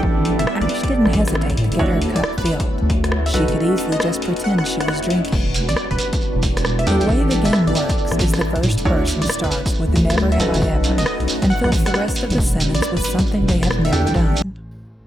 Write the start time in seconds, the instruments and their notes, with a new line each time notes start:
Already playing: string machine G3 B3 D4, ambient pad B3 E4 A4 D5, grand piano D4 E4 G4 A4
0.03 wobble bass A1, string machine E4, kick
0.25 open hi-hat
0.39 wobble bass E1, digital synth lead E5, cross-stick, closed hi-hat
0.47 digital synth lead E5, cross-stick
0.61 wobble bass A1, digital synth lead D5, closed hi-hat
0.69 open hi-hat
0.83 kick, closed hi-hat
1.05 wobble bass A1, cross-stick
1.13 kick, open hi-hat
1.28 cross-stick, closed hi-hat
1.35 cross-stick
1.50 kick, closed hi-hat
1.57 wobble bass A2, open hi-hat
1.72 wobble bass E1, closed hi-hat
1.79 wobble bass D2, string machine A3 C#4 F#4, ambient pad C#4, grand piano D4 E4 F#4 C#5, kick
2.02 open hi-hat
2.16 wobble bass A1, digital synth lead D5, cross-stick, closed hi-hat
2.23 ambient pad F#4, digital synth lead D5, cross-stick
2.38 wobble bass D2, digital synth lead B4, ambient pad B4, kick, closed hi-hat
2.45 digital synth lead B4, open hi-hat
2.60 kick, closed hi-hat
2.82 wobble bass D2
2.90 kick, open hi-hat
3.04 cross-stick, closed hi-hat
3.12 cross-stick
3.26 digital synth lead E5, closed hi-hat
3.34 wobble bass B1, string machine C#4 D#4, grand piano D#4 F#4 A4 B4, open hi-hat
3.48 wobble bass F#1, closed hi-hat
3.78 open hi-hat
3.92 digital synth lead D#5, ambient pad D#5, cross-stick, closed hi-hat
4.00 digital synth lead D#5, cross-stick
4.14 closed hi-hat
4.22 open hi-hat
4.36 closed hi-hat
4.44 digital synth lead F#5, swell
4.58 digital synth lead F#5, cross-stick
4.66 open hi-hat
4.80 digital synth lead F#5, cross-stick, closed hi-hat
4.88 digital synth lead F#5, cross-stick
5.03 closed hi-hat
5.10 open hi-hat
5.25 closed hi-hat
5.32 wobble bass E1, string machine G3 B3 D4, ambient pad B3, kick, crash, shekere
5.45 ambient pad E4
5.54 open hi-hat, shekere
5.60 ambient pad D5
5.69 wobble bass B1, digital synth lead D5, cross-stick, closed hi-hat, shekere
5.76 digital synth lead D5, cross-stick, shekere
5.91 wobble bass E1, digital synth lead B4, kick, closed hi-hat
5.99 ambient pad A4, digital synth lead B4, open hi-hat, shekere
6.13 kick, closed hi-hat, shekere
6.21 shekere
6.35 wobble bass E1
6.43 kick, open hi-hat, shekere
6.57 cross-stick, closed hi-hat, shekere
6.65 cross-stick, shekere
6.79 digital synth lead E5, closed hi-hat
6.87 wobble bass E2, grand piano D4 E4 G4 A4, digital synth lead G5, open hi-hat, shekere
7.01 wobble bass B1, digital synth lead G5, closed hi-hat, shekere
7.09 wobble bass A1, string machine E4, kick, shekere
7.31 open hi-hat, shekere
7.45 wobble bass E1, digital synth lead E5, cross-stick, closed hi-hat, shekere
7.53 digital synth lead E5, cross-stick, shekere
7.67 wobble bass A1, digital synth lead D5, closed hi-hat
7.75 open hi-hat, shekere
7.89 kick, closed hi-hat, shekere
7.98 shekere
8.11 wobble bass A1, cross-stick
8.19 kick, open hi-hat, shekere
8.33 cross-stick, closed hi-hat, shekere
8.41 cross-stick, shekere
8.56 kick, closed hi-hat
8.63 wobble bass A2, open hi-hat, shekere
8.78 wobble bass E1, closed hi-hat, shekere
8.85 wobble bass D2, string machine A3 C#4 F#4, ambient pad C#4, grand piano D4 E4 F#4 C#5, kick, shekere
9.07 open hi-hat, shekere
9.22 wobble bass A1, digital synth lead D5, cross-stick, closed hi-hat, shekere
9.29 ambient pad F#4, digital synth lead D5, cross-stick, shekere
9.38 ambient pad B4
9.44 wobble bass D2, digital synth lead B4, kick, closed hi-hat
9.51 digital synth lead B4, open hi-hat, shekere
9.66 kick, closed hi-hat, shekere
9.74 shekere
9.88 wobble bass D2
9.96 kick, open hi-hat, shekere
10.10 cross-stick, closed hi-hat, shekere
10.18 cross-stick
10.32 digital synth lead E5, closed hi-hat
10.40 wobble bass B1, string machine C#4 D#4, grand piano D#4 F#4 A4 B4, open hi-hat, shekere
10.54 wobble bass F#1, closed hi-hat, shekere
10.62 wobble bass B1, kick, shekere
10.84 open hi-hat, shekere
10.98 wobble bass F#1, digital synth lead D#5, cross-stick, closed hi-hat, shekere
11.06 digital synth lead D#5, cross-stick, shekere
11.20 wobble bass B1, closed hi-hat
11.28 ambient pad D#5, open hi-hat, shekere
11.42 kick, closed hi-hat, shekere
11.50 digital synth lead F#5, shekere
11.64 wobble bass B1, digital synth lead F#5, cross-stick
11.72 wobble bass A1, kick, open hi-hat, shekere
11.86 digital synth lead F#5, cross-stick, closed hi-hat, shekere
11.94 digital synth lead F#5, cross-stick, shekere
12.08 kick, closed hi-hat
12.16 open hi-hat, shekere
12.30 wobble bass A1, closed hi-hat, shekere
12.38 wobble bass E1, string machine G3 B3 D4, ambient pad B3, kick, shekere
12.53 ambient pad E4 A4
12.60 open hi-hat, shekere
12.75 wobble bass B1, digital synth lead D5, cross-stick, closed hi-hat, shekere
12.82 digital synth lead D5, cross-stick, shekere
12.97 wobble bass E1, digital synth lead B4, kick, closed hi-hat
13.04 digital synth lead B4, open hi-hat, shekere
13.19 ambient pad D5, kick, closed hi-hat, shekere
13.26 shekere
13.41 wobble bass E1
13.48 kick, open hi-hat, shekere
13.63 cross-stick, closed hi-hat, shekere
13.71 cross-stick, shekere
13.85 digital synth lead E5, closed hi-hat
13.92 wobble bass E2, grand piano D4 E4 G4 A4, digital synth lead G5, open hi-hat, shekere
14.07 wobble bass B1, digital synth lead G5, closed hi-hat, shekere
14.15 wobble bass A1, string machine B3 D4 E4, kick, shekere
14.36 open hi-hat, shekere